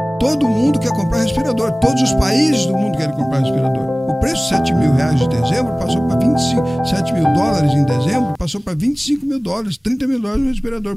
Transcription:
Already playing: A2 E3 C5 E5 A5
0.21 E5
0.44 A2 A5
0.66 E3 E5
0.90 A5
1.13 C5
1.37 A5
1.60 E5
1.83 C3 G5
2.06 G3 E5
2.29 G5
2.53 C5
2.74 G5
2.97 E5
3.20 C3 G5
3.43 G3 E5
3.64 G5
3.88 C5
4.09 G5
4.33 E5
4.53 E2 G5
4.75 B2 E5
4.99 G5
5.21 B4
5.42 G5
5.66 E5
5.88 E2 G5
6.10 B2 E5
6.35 G5
6.57 B4
6.79 G5
7.01 E5
7.24 G2 G5
7.46 D3 D5
7.69 G5
7.90 B4
8.13 G5

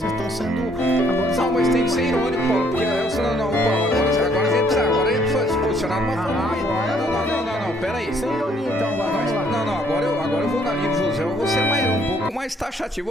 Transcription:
Already playing: E4
0.00 A2 E4 A4
0.19 G4
0.39 F2 F4
0.79 C3 C4 E5
0.99 G4 D5
1.17 F2 F4
1.37 E4 C5
1.57 C3 F4 A4
1.76 F4 B4
1.94 F2 A4
2.14 G4
2.33 C3 F4 A4
2.53 A4 C5
2.73 F2 F4 E5
2.93 G4
3.11 D2 D4 A4
3.51 A2 D4 F5
3.71 E4 E5
3.91 D2 C4 D5
4.10 D4
4.30 A2 D5
4.50 E4
4.69 D2 D4 B4
4.89 E4
5.09 A2 A4
5.29 D4
5.48 D2 E4
5.68 F4
5.80 D#4
5.88 A2 E4
6.27 E2 C4 B4
6.46 F4 C5
6.67 A2 E4
6.86 D4 D5
7.07 E2 E4
7.26 E4 E5
7.47 A2 A4
7.66 F4
7.86 E2 E4
8.06 C3 G4
8.26 B2 E4
8.45 A2 G4
8.65 A2 D4 E5
9.05 D3 E4
9.26 F4 D5
9.45 A2 E4 B4
9.64 D4 C5
9.83 D3 D5
10.04 E4 D5
10.22 A2 D4 B4
10.43 B3 C5
10.62 D3 D4 D5
10.83 E4
11.02 A2
11.23 F4
11.39 A2 E4 G4 G5
11.62 D4
11.80 G2 C4
12.01 E5
12.19 A2 E4 C5

